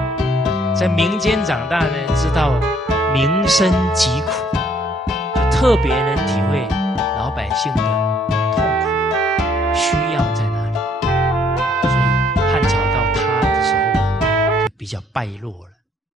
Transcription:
Already playing: E4 G4 C5 E5
0.18 C3 E4 G4 C5 E5
0.45 G2 E4 G4 C5 E5
0.99 G4 C5 E5
1.26 E2 E4 G#4 B4 D5
1.80 E3 E4 G#4 B4 D5
2.07 B1 E4 G#4 B4 D5
2.32 A4
2.61 G#4 B4 D5
2.87 E2 E4 A4 C#5 E5
3.18 E5
3.44 E3 E4 A4 C#5
3.48 E5
3.64 A#4
3.70 E2 A4 C#5 E5
3.74 E4
4.27 A4 C#5 E5
4.53 F2 A4 C5 F5 G5
5.07 F3 A4 C5 F5 G5
5.33 C2 A4 C5 F5 G5
5.61 A#4
5.88 A4 C5 F5 G5
6.16 G2 E4 A#4 D5 G5 A5
6.70 G3 A#4 D5 G5 A5
6.95 D2 A#4 D5 G5 A5
7.50 D5 G5 A5
7.75 A2 E4 A4 C#5 E5
8.29 A2 E4 A4 C#5 E5
8.57 E2 E4 G4 A4 C#5 E5
8.85 A4
9.11 G4 A4 C#5 E5
9.38 D2 D4 F4 A4 D5 F5
9.91 D3 D4 A4 D5 F5
10.18 A1 D4 A4 D5 F5
10.75 A4 D5 F5
11.02 F1 F4 A4 C5 F5
11.07 G4
11.32 F4
11.57 F4 A4 C5 F5
11.82 C2 F4 A4 C5 F5
12.36 F#1 A4 C5 F5
12.40 A4
12.63 G1 D4 A#4 D5 G5
13.14 D4 A4 A#4 D5 G5
13.42 D2 D4 G4 A#4 D5 G5
13.94 G1 A#4 D5 G5
14.21 A1 E4 A4 C5 E5
14.49 A4

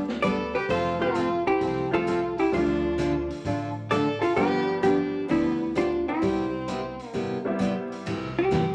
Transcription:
Already playing: D2
0.08 snare
0.22 G3 B3 D4 A4 B4 D5, closed hi-hat
0.55 G4 B4
0.69 F1 F3 A3 C4 F4 A4 C5, kick, open hi-hat
0.99 F3 A3 C4 F4 A4
1.15 F3 A3 C4 F4 A4, closed hi-hat
1.47 C4 E4 G4
1.61 C2 F3 A3 C4 F4 A4, kick, open hi-hat
1.91 F3 A3 C4 F4 A4
2.07 F3 A3 C4 F4 A4, closed hi-hat
2.38 E4 G4, open hi-hat
2.52 D2 D3 F3 A3 D4 F4 A4, kick, open hi-hat
2.98 D3 A3 D4 F4 A4, closed hi-hat
3.30 open hi-hat
3.44 A1 D3 A3 D4 F4 A4, kick, open hi-hat
3.90 D3 A3 D4 F4 A4 D5, closed hi-hat
4.21 F4 A4, open hi-hat
4.36 G1 D3 F3 G3 B3 D4 G4 B4, kick, open hi-hat
4.83 D3 F3 B3 D4 G4, closed hi-hat
5.28 D2 D3 F3 B3 D4 E4 G4, kick, open hi-hat
5.75 D3 F3 B3 D4 F4 G4, closed hi-hat
6.08 C4 E4
6.22 C2 C3 G3 B3 E4 G4, kick, open hi-hat
6.68 C3 G3 B3 E4 G4, closed hi-hat
6.99 open hi-hat
7.07 A#3 D4
7.13 G1 C3 G3 B3 E4 G4, kick, open hi-hat
7.45 G3 B3 C4 E4
7.59 C3 G3 B3 E4 G4, closed hi-hat
7.92 open hi-hat
8.06 C2 C3 E3 A3 E4 G4, kick, ride
8.39 G4
8.51 G2 C3 E3 A3 E4 G4, kick, snare, hi-hat pedal, ride

